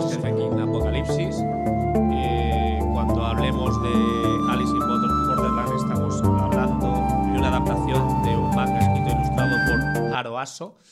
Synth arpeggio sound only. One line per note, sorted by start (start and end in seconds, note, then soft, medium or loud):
0.00 0.22 E3 loud
0.23 0.43 A2 medium
0.52 0.79 A2 medium
0.80 1.00 D2 loud
1.09 1.29 D3 loud
1.37 1.57 A2 medium
1.66 1.86 A2 loud
1.95 2.22 A3 loud
2.23 2.51 D2 medium
2.52 2.64 D3 medium
2.81 2.92 G2 medium
3.09 3.29 A2 loud
3.38 3.57 D3 loud
3.66 3.94 A2 medium
3.95 4.15 A3 medium
4.24 4.35 A2 loud
4.52 4.79 D2 medium
4.81 4.93 D3 medium
5.09 5.21 D2 medium
5.38 5.57 C2 loud
5.66 5.86 C3 loud
5.95 6.14 G2 medium
6.24 6.43 G2 loud
6.52 6.79 G3 loud
6.81 7.08 C2 medium
7.09 7.21 C3 medium
7.38 7.50 E2 medium
7.66 7.86 G2 loud
7.95 8.15 C3 loud
8.24 8.51 G2 medium
8.52 8.72 G3 medium
8.81 8.93 G2 loud
9.09 9.36 C2 medium
9.38 9.50 C3 medium
9.66 9.78 C2 medium
9.95 10.15 A#2 loud